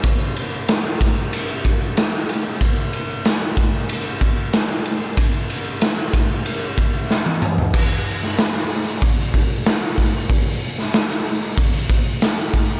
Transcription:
\new DrumStaff \with { instrumentName = "Drums" } \drummode { \time 4/4 \tempo 4 = 94 <bd cymr>8 cymr8 <cymr sn>8 <bd cymr>8 cymr8 <bd cymr>8 <cymr sn>8 cymr8 | <bd cymr>8 cymr8 <cymr sn>8 <bd cymr>8 cymr8 <bd cymr>8 <cymr sn>8 cymr8 | <bd cymr>8 cymr8 <cymr sn>8 <bd cymr>8 cymr8 <bd cymr>8 sn16 tommh16 toml16 tomfh16 | <cymc bd>8 hho16 sn16 <hho sn>16 sn16 hho8 <hho bd>8 <hho bd>8 <hho sn>8 <hho bd>8 |
<hho bd>8 hho16 sn16 <hho sn>16 sn16 hho8 <hho bd>8 <hho bd>8 <hho sn>8 <hho bd>8 | }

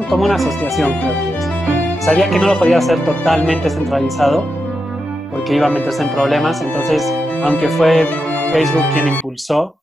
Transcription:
<<
  \new Staff \with { instrumentName = "Violin" } { \time 2/4 \key c \major \tempo 4 = 92 c''16 d''16 e''8 g''16 f''16 g''8 | d''16 e''16 f''8 a''16 g''16 b''8 | b'16 c''16 d''8 f''16 e''16 d''16 b'16 | c''4 r4 |
c''16 d''16 e''8 g''16 f''16 g''8 | a''8 g''8 e''8 d''16 c''16 | d''16 e''16 f''8 a''16 g''16 a''16 cis'''16 | }
  \new Staff \with { instrumentName = "Violin" } { \time 2/4 \key c \major c'16 d'16 e'8 g'16 f'16 g'8 | d'16 e'16 f'8 a'16 g'16 b'8 | b16 c'16 d'8 f'16 e'16 d'16 b16 | c'4 r4 |
c''4 d''4 | c''4 c''8 b'8 | a'4 a'4 | }
  \new Staff \with { instrumentName = "Viola" } { \time 2/4 \key c \major r8 c'16 r8. c'16 r16 | r8 d'16 r8. f16 r16 | e4 d4 | e4 b8 d'8 |
e'4 f'4 | e'4 e'4 | f'4 g'4 | }
  \new Staff \with { instrumentName = "Cello" } { \clef bass \time 2/4 \key c \major e,4 e,4 | f,4 g,4 | c4 f,4 | g,4. r8 |
c4 b,4 | c4 e4 | d4 cis4 | }
>>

